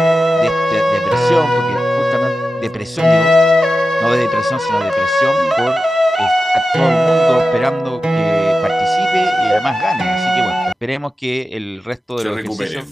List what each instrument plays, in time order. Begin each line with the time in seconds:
Already playing: guzheng E3, dizi E5, erhu E5
0.33 dizi E5
0.47 dizi C#5, erhu C#5
1.11 guzheng B2, dizi B4, erhu B4
1.76 dizi C#5, erhu C#5
2.99 guzheng E3, erhu E5, dizi E5
3.63 erhu C#5, dizi C#5
4.25 dizi C#5
4.58 dizi B4, erhu B4
4.81 dizi E5, erhu E5
4.88 dizi C#5, erhu C#5
5.35 dizi C#5
5.51 erhu E5
5.58 erhu F#5
5.67 erhu E5
5.76 erhu F#5
5.82 dizi E5, erhu E5
6.14 dizi F#5, erhu F#5
6.19 dizi A5
6.27 dizi F#5
6.61 dizi F#5
6.74 guzheng E3, erhu E5
6.78 dizi E5
6.88 dizi F#5
6.97 dizi E5
7.03 dizi F#5
7.08 guzheng B3, dizi E5
7.20 dizi F#5
7.27 dizi E5
7.33 dizi F#5
7.40 guzheng E4, dizi E5
8.03 guzheng E3, erhu E5, dizi E5
8.55 dizi E5
8.70 erhu F#5, dizi F#5
9.37 dizi F#5
9.68 erhu A5, dizi A5
9.99 guzheng F#3, erhu F#5, dizi F#5
10.50 dizi A5
10.64 erhu F#5, dizi F#5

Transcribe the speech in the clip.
de este- depresión, porque justamente, depresión digo, no de depresión, sino depresión Mm. por estar todo el mundo esperando que participe y además gane. Así que bueno, esperemos que el resto de Se los